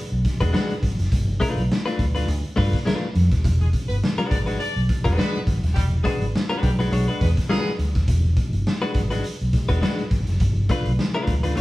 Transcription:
0.12 fingered electric bass B1
0.25 kick, snare, closed hi-hat
0.40 fingered electric bass E1, clean electric guitar G#3 D4 F#4 B4, kick, snare, closed hi-hat
0.53 clean electric guitar G#3 D4 F#4 B4, snare
0.70 closed hi-hat
0.82 fingered electric bass G#1, kick, closed hi-hat
0.99 fingered electric bass F#1, snare, closed hi-hat
1.12 fingered electric bass G1, kick, closed hi-hat
1.29 closed hi-hat
1.40 clean electric guitar A3 D4 F4 B4, kick, closed hi-hat
1.57 fingered electric bass B1, closed hi-hat
1.72 snare
1.85 clean electric guitar A3 D4 F4 B4, closed hi-hat
1.99 fingered electric bass D2, kick, closed hi-hat
2.15 clean electric guitar A3 D4 F4 B4, snare, closed hi-hat
2.28 fingered electric bass D2, closed hi-hat
2.44 closed hi-hat
2.56 fingered electric bass G2, clean electric guitar A3 D4 F4 B4, kick, snare, open hi-hat
2.73 kick, snare, closed hi-hat
2.85 clean electric guitar A3 D4 F4 B4, snare
3.15 fingered electric bass F2, closed hi-hat
3.32 fingered electric bass D#1, kick, snare, closed hi-hat
3.44 fingered electric bass E1, kick, closed hi-hat
3.60 horn section G#3 G#4, closed hi-hat
3.73 kick, closed hi-hat
3.88 fingered electric bass G1, horn section B3 B4, closed hi-hat
4.04 snare
4.18 clean electric guitar G#3 D4 F#4 B4, closed hi-hat
4.30 fingered electric bass G#1, horn section D4 D5, kick, closed hi-hat
4.46 clean electric guitar G#3 D4 F#4 B4, snare, closed hi-hat
4.59 horn section D4 D5, closed hi-hat
4.76 fingered electric bass B1, closed hi-hat
4.89 kick, closed hi-hat
5.04 fingered electric bass E1, clean electric guitar G#3 D4 F#4 B4, kick, snare, closed hi-hat
5.16 clean electric guitar G#3 D4 F#4 B4, horn section B3 B4, snare
5.35 closed hi-hat
5.47 fingered electric bass G#1, kick, closed hi-hat
5.63 fingered electric bass D#1, snare, closed hi-hat
5.74 fingered electric bass E1, horn section G3 G4, kick, closed hi-hat
6.03 horn section G#3 G#4, clean electric guitar G#3 D4 F#4 B4, kick, closed hi-hat
6.21 fingered electric bass G#1, closed hi-hat
6.36 snare
6.49 clean electric guitar G#3 D4 F#4 B4, horn section B3 B4, closed hi-hat
6.62 fingered electric bass B1, horn section G3 G4, kick, closed hi-hat
6.79 clean electric guitar G#3 D4 F#4 B4, snare, closed hi-hat
6.91 fingered electric bass B1, clean electric guitar G#3 D4 F#4 C#5, closed hi-hat
7.08 clean electric guitar G#3 D4 F#4 B4, closed hi-hat
7.20 fingered electric bass E2, horn section B3 B4, kick, snare, closed hi-hat
7.37 kick, snare, closed hi-hat
7.49 horn section G#3 G#4, clean electric guitar G#3 D4 F#4 B4, snare
7.66 closed hi-hat
7.79 fingered electric bass D2, closed hi-hat
7.95 fingered electric bass D#1, kick, snare, closed hi-hat
8.08 fingered electric bass E1, kick, closed hi-hat
8.24 closed hi-hat
8.37 kick, closed hi-hat
8.53 fingered electric bass G1, closed hi-hat
8.67 snare
8.82 clean electric guitar G#3 D4 F#4 B4, closed hi-hat
8.94 fingered electric bass G#1, kick, closed hi-hat
9.10 clean electric guitar G#3 D4 F#4 B4, snare, closed hi-hat
9.24 closed hi-hat
9.41 fingered electric bass B1, closed hi-hat
9.53 kick, snare, closed hi-hat
9.69 fingered electric bass E1, clean electric guitar G#3 D4 F#4 B4, kick, snare, closed hi-hat
9.81 clean electric guitar G#3 D4 F#4 B4, snare
9.98 closed hi-hat
10.11 fingered electric bass G#1, kick, closed hi-hat
10.27 fingered electric bass F#1, snare, closed hi-hat
10.40 fingered electric bass G1, kick, closed hi-hat
10.56 closed hi-hat
10.69 clean electric guitar A3 D4 F4 B4, kick, closed hi-hat
10.85 fingered electric bass B1, closed hi-hat
10.99 snare
11.14 clean electric guitar A3 D4 F4 B4
11.27 fingered electric bass D2, kick, closed hi-hat
11.43 clean electric guitar A3 D4 F4 B4, snare, closed hi-hat
11.55 clean electric guitar A3 D4 F4, closed hi-hat

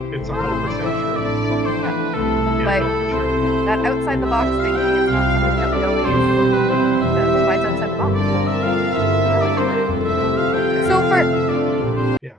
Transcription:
Already playing: harp C3 G3 C4 G4 C5
0.03 harp E4
0.18 double bass section A1, harp A2, cello section A2, bassoon A3, viola section C4, clarinet E4
0.33 french horn section C4, harp A4, oboe C5, violin section C5
0.51 harp E3, violin section C4 E4, viola section E4
0.67 harp F3, french horn section D4, oboe D5, violin section D5
0.85 harp E3, violin section C4 E4 E5, viola section C4, french horn section E4, oboe E5
1.02 harp A4
1.16 double bass section A1, cello section A2, harp A2, french horn section D4, oboe D5, violin section D5
1.34 harp E4
1.49 harp E3, violin section C4 E4, viola section D4
1.65 harp F3, french horn section C4, violin section C5, oboe C5
1.82 harp E3, french horn section B3, violin section C4 E4 B4, oboe B4
1.99 harp A4
2.13 double bass section C2, cello section C3, harp C3, bassoon A3, french horn section A3, viola section C4, clarinet E4, violin section A4, oboe A4
2.30 harp A4
2.46 violin section A3 E4, harp A3, viola section E4
2.64 french horn section G3, harp B3, oboe G4, violin section G4
2.80 french horn section A3, harp A3, violin section A3 E4 A4, oboe A4
2.97 harp A4
3.12 double bass section C2, cello section C3, harp C3, french horn section C4, viola section C4, violin section C5, oboe C5
3.28 harp E4
3.44 violin section A3 E4, harp A3, viola section E4
3.63 harp B3
3.78 harp A3, violin section A3 E4, viola section A4
3.96 harp A4
4.09 double bass section C2, cello section C3, harp C3, bassoon G3, clarinet C4, viola section G4
4.25 french horn section E4, harp C5, violin section E5, oboe E5
4.42 violin section G3 C4, harp G3
4.58 harp A3, french horn section F4, violin section F5, oboe F5
4.76 harp G3, violin section G3 C4 G5, viola section E4, french horn section G4, oboe G5
4.93 harp C5
5.07 double bass section C2, harp C3, cello section C3, french horn section F4, viola section G4, oboe F5, violin section F5
5.25 harp G4
5.40 violin section G3 C4, harp G3, viola section A4
5.56 harp A3, french horn section E4, oboe E5, violin section E5
5.73 violin section G3 C4 D5, harp G3, french horn section D4, oboe D5
5.91 harp C5
6.04 double bass section E1, cello section E2, harp E2, bassoon G3, french horn section C4, clarinet C4, viola section G4, oboe C5, violin section C5
6.22 harp C5
6.37 harp E3, violin section G3 C4
6.53 harp F3, french horn section B3, oboe B4, violin section B4
6.69 harp E3, violin section G3 C4 C5, french horn section C4, viola section E4, oboe C5
6.88 harp C5
7.02 double bass section E1, cello section E2, harp E2, french horn section E4, viola section G4, oboe E5, violin section E5
7.19 harp G4
7.35 harp E3, violin section G3 C4
7.53 harp F3
7.68 harp E3, violin section G3 C4, viola section A4
7.85 harp C5
7.99 double bass section G1, cello section G2, harp G2, bassoon A#3, clarinet C4, viola section G4
8.14 french horn section D4, harp C5, oboe D5, violin section D5
8.31 harp G3, violin section A#3 C4, viola section A#4
8.47 harp A3, french horn section E4, oboe E5, violin section E5
8.63 harp G3, violin section A#3 C4 F5, french horn section F4, viola section A4, oboe F5
8.80 harp C5
8.94 double bass section G1, harp G2, cello section G2, french horn section E4, oboe E5, violin section E5
9.10 harp A#4
9.25 harp G3, violin section A#3 C4, viola section G4
9.41 harp A3, french horn section D4, oboe D5, violin section D5
9.58 harp G3, violin section A#3 C4 C5, french horn section C4, viola section A#4, oboe C5
9.74 harp C5
9.89 double bass section F1, timpani F2, cello section F2, harp F2, bassoon A3, clarinet C4, viola section A4
10.04 french horn section E4, harp C5, oboe E5, violin section E5
10.21 harp C3, violin section A3 C4, viola section G4
10.36 harp D3, french horn section F4, oboe F5, violin section F5
10.53 harp C3, violin section A3 C4 G5, viola section F4, french horn section G4, oboe G5
10.71 harp C5
10.84 double bass section F1, cello section F2, harp F2, french horn section F4, viola section A4, oboe F5, violin section F5
11.01 harp A4
11.16 harp C3, violin section A3 C4
11.32 harp D3, french horn section E4, oboe E5, violin section E5
11.49 harp C3, violin section A3 C4 D5, french horn section D4, viola section F4, oboe D5
11.67 harp C5
11.81 double bass section A#1, harp A#2, cello section A#2, bassoon G3, clarinet D4, viola section G4
11.96 french horn section C4, harp A#4, oboe C5, violin section C5
12.13 violin section G3 D4, viola section F4

